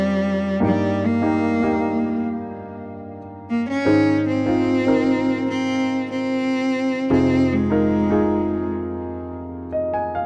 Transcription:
Already playing: grand piano F2 F3 C4 C#4 F4, cello G3
0.60 grand piano G2 G3 A#3 D#4 G4
0.65 cello G3
1.06 cello A#3
1.22 grand piano A#3 D#4 G4
1.62 grand piano A#3 D#4 G4
3.50 cello A#3
3.69 cello C#4
3.85 grand piano G#2 D#3 D#4 G#4 C5
4.28 cello C4
4.46 grand piano C4 D#4 F4
4.87 grand piano C4 D#4 A#4
5.50 cello C4
6.10 cello C4
7.10 grand piano F2 C3 D#4 F4 G#4, cello C4
7.52 cello G#3
7.70 grand piano D#4 F4 A#4
8.10 grand piano D#4 F4 G#4
9.72 grand piano D#5
9.94 grand piano G#5
10.15 grand piano F5

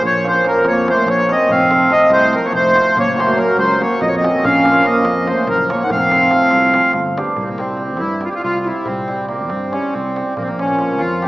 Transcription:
Already playing: hammered dulcimer F3
0.02 fretless electric bass A#1, accordion C#5, darbuka dum
0.14 darbuka tek
0.24 hammered dulcimer F3 A#3 C#4 F4, darbuka tek
0.28 accordion C5
0.44 hammered dulcimer F3 A#3 C#4 F4, darbuka tek
0.48 accordion A#4
0.64 fretless electric bass F2, clarinet A#3, accordion C#5, darbuka tek
0.76 darbuka tek
0.87 hammered dulcimer F3 A#3 C#4 F4, clarinet A3, accordion C5, darbuka tek
1.06 fretless electric bass A#1, clarinet A#3, accordion C#5, darbuka tek
1.20 darbuka tek
1.27 hammered dulcimer F3 A#3 C#4 F4, clarinet C4, darbuka tek
1.32 accordion D#5
1.40 darbuka tek
1.49 fretless electric bass F1, clarinet C4, accordion F5, darbuka dum
1.60 darbuka tek
1.69 hammered dulcimer F3 A3 C4 F4, darbuka tek
1.89 hammered dulcimer F3 A3 C4 F4, accordion D#5, darbuka tek
1.93 clarinet C4
2.10 fretless electric bass C2, clarinet A3, accordion C5, darbuka tek
2.22 darbuka tek
2.32 hammered dulcimer F3 A3 C4 F4, accordion A#4, darbuka tek
2.36 clarinet F#3
2.44 clarinet A#3, accordion C#5, darbuka tek
2.53 fretless electric bass F1, clarinet A3, accordion C5, darbuka tek, darbuka dum
2.65 darbuka tek
2.74 hammered dulcimer F3 A3 C4 F4, darbuka tek
2.87 darbuka tek
2.97 fretless electric bass F#1, clarinet A#3, accordion C#5, darbuka dum
3.09 darbuka tek
3.15 hammered dulcimer F#3 A#3 C#4 F#4, accordion C5
3.20 clarinet A3, darbuka tek
3.35 hammered dulcimer F#3 A#3 C#4 F#4, accordion A#4, darbuka tek
3.40 clarinet F#3
3.57 fretless electric bass C#2, clarinet F#3, accordion C5, darbuka tek
3.70 darbuka tek
3.79 hammered dulcimer F#3 A#3 C#4 F#4, clarinet A#3, accordion C#5, darbuka tek
3.91 darbuka tek
4.01 fretless electric bass F2, clarinet A#3, accordion D#5, darbuka tek, darbuka dum
4.08 clarinet A#3, accordion C#5
4.12 darbuka tek
4.17 clarinet C4, accordion D#5
4.23 hammered dulcimer F#3 A#3 C#4 F#4, darbuka tek
4.36 darbuka tek
4.44 fretless electric bass A#1, clarinet C#4, accordion F5, darbuka dum
4.56 darbuka tek
4.63 hammered dulcimer F3 A#3 C#4 F4, darbuka tek
4.82 hammered dulcimer F3 A#3 C#4 F4, accordion D#5
4.86 clarinet A#3, darbuka tek
5.04 fretless electric bass F2, darbuka tek
5.18 darbuka tek
5.25 hammered dulcimer F3 A#3 C#4 F4, accordion C5, darbuka tek
5.30 clarinet A3
5.37 darbuka tek
5.47 fretless electric bass F#1, clarinet F3, accordion A#4, darbuka tek, darbuka dum
5.59 darbuka tek
5.68 hammered dulcimer F3 A#3 C#4 F4, accordion C#5, darbuka tek
5.73 clarinet A#3
5.81 accordion F#5, darbuka tek
5.85 clarinet D#4
5.90 fretless electric bass F1, clarinet C4, accordion F5, darbuka dum
6.10 hammered dulcimer F3 A3 C4 F4, darbuka tek
6.22 darbuka tek
6.30 hammered dulcimer F3 A3 C4 F4, darbuka tek
6.41 darbuka tek
6.51 fretless electric bass C2, darbuka tek
6.62 darbuka tek
6.73 hammered dulcimer F3 A3 C4 F4, darbuka tek
6.84 darbuka tek
6.93 fretless electric bass G1, darbuka tek
7.17 hammered dulcimer G3 B3 D4 G4, darbuka tek
7.27 darbuka tek
7.36 fretless electric bass C2, accordion A#3, darbuka dum
7.43 accordion C4
7.49 accordion A#3
7.58 hammered dulcimer G3 C4 E4, accordion C4, darbuka tek
7.62 hammered dulcimer G4
7.69 darbuka tek
7.77 hammered dulcimer G3 C4 E4, darbuka tek
7.82 hammered dulcimer G4
7.97 fretless electric bass G2, accordion E4, darbuka tek
8.21 hammered dulcimer G3 C4 E4 G4, accordion F4, darbuka tek
8.29 accordion G4, darbuka tek
8.34 accordion F4
8.40 accordion F4, darbuka tek
8.44 fretless electric bass C2
8.64 hammered dulcimer G3 C4 E4 G4, accordion E4, darbuka tek
8.85 accordion C4, darbuka dum
8.89 fretless electric bass C2
9.08 hammered dulcimer G3 C4 E4 G4, darbuka tek
9.19 darbuka tek
9.28 hammered dulcimer G3 C4 E4 G4, accordion A#3, darbuka tek
9.48 fretless electric bass G2, accordion C4, darbuka tek
9.72 hammered dulcimer G3 C4 E4 G4, accordion C#4, darbuka tek
9.83 darbuka tek
9.92 fretless electric bass C2, accordion C4, darbuka tek
10.06 darbuka tek
10.16 hammered dulcimer G3 C4 E4 G4, darbuka tek
10.36 fretless electric bass A#1, accordion A#3, darbuka dum
10.42 accordion A#3 C4
10.59 hammered dulcimer F3 A#3 C#4 F4, accordion C#4, darbuka tek
10.69 darbuka tek
10.79 hammered dulcimer F3 A#3 C#4 F4, darbuka tek
10.99 fretless electric bass F2, accordion F4, darbuka tek
11.22 hammered dulcimer F3 A#3 C#4, accordion G4, darbuka tek

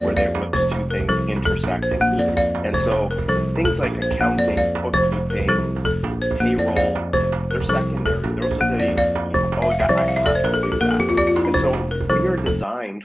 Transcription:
Already playing: balafon A#3 C5 D5
0.00 fretless electric bass F2
0.07 djembe slap, djembe tone
0.16 balafon D5 F5, djembe slap, djembe bass
0.35 djembe slap
0.53 fretless electric bass F1, balafon F3 C5, djembe bass
0.62 djembe tone
0.71 djembe slap
0.91 balafon A#4
1.00 djembe slap, djembe bass
1.09 fretless electric bass C2, balafon F3 A4, djembe slap
1.17 djembe tone
1.36 djembe slap
1.45 fretless electric bass F1, balafon A4, djembe slap, djembe bass
1.64 fretless electric bass A#1, djembe slap
1.73 djembe tone
1.83 balafon C5
1.91 djembe slap, djembe bass
2.00 fretless electric bass A#1, balafon A#3
2.18 fretless electric bass F2, balafon D5, djembe slap
2.28 djembe slap, djembe tone
2.37 balafon D5 F5, djembe slap, djembe bass
2.55 djembe slap
2.73 fretless electric bass F1, balafon F3 C5, djembe bass
2.82 djembe tone
2.91 djembe slap
3.11 balafon A#4
3.18 djembe slap, djembe bass
3.28 fretless electric bass C2, balafon F3 A4, djembe slap
3.37 djembe tone
3.55 djembe slap
3.64 fretless electric bass F1, balafon A4, djembe slap, djembe bass
3.83 fretless electric bass A#1, djembe slap
3.92 djembe tone
4.02 balafon C5
4.11 djembe slap, djembe bass
4.20 fretless electric bass A#1, balafon A#3
4.38 fretless electric bass F2, balafon D5
4.48 djembe slap, djembe tone
4.57 balafon D5 F5, djembe slap, djembe bass
4.75 djembe slap
4.93 fretless electric bass F1, balafon F3 C5, djembe bass
5.03 djembe tone
5.12 djembe slap
5.21 djembe slap
5.30 balafon A#4, djembe slap
5.40 djembe slap, djembe bass
5.48 fretless electric bass C2, balafon F3 A4
5.58 djembe tone
5.67 djembe slap
5.76 djembe slap
5.85 fretless electric bass F1, balafon A4, djembe slap, djembe bass
6.03 fretless electric bass A#1, djembe slap
6.12 djembe slap, djembe tone
6.22 balafon C5
6.31 djembe slap, djembe bass
6.40 fretless electric bass A#1, balafon A#3
6.58 fretless electric bass F2, balafon D5
6.68 djembe slap
6.76 balafon D5 F5, djembe bass
6.86 djembe slap
6.95 djembe slap
7.05 djembe slap
7.13 fretless electric bass F1, balafon F3 C5, djembe bass
7.23 djembe tone
7.32 djembe slap
7.51 balafon A#4
7.60 djembe slap, djembe bass
7.69 fretless electric bass C2, balafon F3 A4, djembe slap
7.78 djembe tone
7.97 djembe slap
8.05 fretless electric bass F1, balafon A4, djembe slap, djembe bass
8.24 fretless electric bass A#1, djembe slap
8.33 djembe tone
8.42 balafon C5
8.51 djembe slap, djembe bass
8.61 fretless electric bass A#1, balafon A#3
8.79 fretless electric bass F2, balafon D5, djembe slap
8.88 djembe slap, djembe tone
8.97 balafon D5 F5, djembe slap, djembe bass
9.15 djembe slap
9.34 fretless electric bass F1, balafon F3, djembe bass
9.43 djembe tone
9.52 djembe slap
9.62 balafon E5
9.71 balafon F5
9.80 balafon E5, djembe slap, djembe bass
9.89 fretless electric bass C2, balafon F3 D5, djembe slap
9.98 balafon E5, djembe tone
10.08 balafon F5
10.16 balafon E5, djembe slap
10.26 fretless electric bass F1, balafon A4 D5, djembe slap, djembe bass
10.35 balafon C5
10.44 fretless electric bass A#1, balafon A#4, djembe slap
10.53 balafon A4, djembe tone
10.63 balafon G4
10.72 balafon A4, djembe bass
10.81 fretless electric bass A#1, balafon A#3 A#4
10.91 balafon A4
10.99 fretless electric bass F2, balafon G4, djembe slap
11.08 balafon F4, djembe slap, djembe tone
11.17 balafon G4 D5, djembe slap, djembe bass
11.27 balafon F4
11.36 balafon E4, djembe slap
11.45 balafon D4
11.54 fretless electric bass F1, balafon F3 C5, djembe bass
11.64 djembe tone
11.73 djembe slap
11.91 balafon A#4
12.00 djembe slap, djembe bass
12.10 fretless electric bass C2, balafon F3 A4, djembe slap
12.19 djembe tone
12.37 djembe slap
12.46 fretless electric bass F1, balafon A4, djembe slap, djembe bass

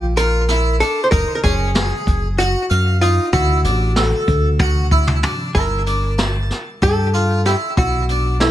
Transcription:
Already playing: fingered electric bass A#1, hollow-body jazz guitar F4
0.17 harpsichord F4, hollow-body jazz guitar A#4, closed hi-hat
0.48 harpsichord E4, snare, closed hi-hat
0.80 harpsichord D4, hollow-body jazz guitar A4, closed hi-hat
1.04 hollow-body jazz guitar C5
1.11 fingered electric bass F#1, harpsichord D#4, hollow-body jazz guitar A#4, kick, closed hi-hat
1.35 hollow-body jazz guitar A#4
1.44 fingered electric bass F#1, harpsichord C#4, hollow-body jazz guitar G#4, kick, closed hi-hat
1.75 harpsichord G#4, snare, closed hi-hat
2.07 fingered electric bass F#1, kick, closed hi-hat
2.38 harpsichord F#4, hollow-body jazz guitar F#4, closed hi-hat
2.70 fingered electric bass F#2, harpsichord F5, closed hi-hat
3.01 harpsichord D#4, hollow-body jazz guitar F4, closed hi-hat
3.33 fingered electric bass D2, harpsichord E4, hollow-body jazz guitar F#4, kick, closed hi-hat
3.64 fingered electric bass A1, harpsichord D4, closed hi-hat
3.96 harpsichord A4, snare, closed hi-hat
4.28 fingered electric bass D2, kick, closed hi-hat
4.59 harpsichord F#4, kick, high tom
4.91 harpsichord E4, kick
5.07 mid tom
5.23 harpsichord D4, floor tom
5.55 fingered electric bass G1, harpsichord E4, hollow-body jazz guitar A#4, kick, closed hi-hat
5.87 harpsichord D4, closed hi-hat
6.18 harpsichord A5, snare, closed hi-hat
6.50 snare, closed hi-hat
6.82 fingered electric bass G2, harpsichord G4, hollow-body jazz guitar A4, kick, closed hi-hat
7.14 harpsichord F4, closed hi-hat
7.45 harpsichord E4, hollow-body jazz guitar G4, snare, closed hi-hat
7.77 fingered electric bass B1, harpsichord E4, hollow-body jazz guitar F#4, kick, closed hi-hat
8.09 harpsichord D4, closed hi-hat
8.40 hollow-body jazz guitar E4, harpsichord A4, snare, closed hi-hat

